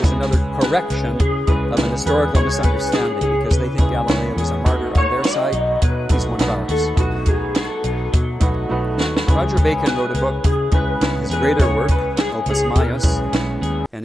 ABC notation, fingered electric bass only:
X:1
M:4/4
L:1/16
Q:"Swing 16ths" 1/4=104
K:C#m
V:1 name="Fingered electric bass" clef=bass
C,,4- C,, z C,,2 C,2 C,,2 C,,2 E,,2 | C,,4- C,, z C,,2 C,2 C,,2 C,,2 E,,2 | B,,,4- B,,, z B,,,2 B,,2 B,,,2 B,,,2 D,,2 | B,,,4- B,,, z B,,,2 B,,2 B,,,2 B,,,2 D,,2 |
C,,4- C,, z C,,2 C,2 C,,2 C,,2 E,,2 | C,,4- C,, z C,,2 B,,2 B,,,2 B,,,2 D,,2 |]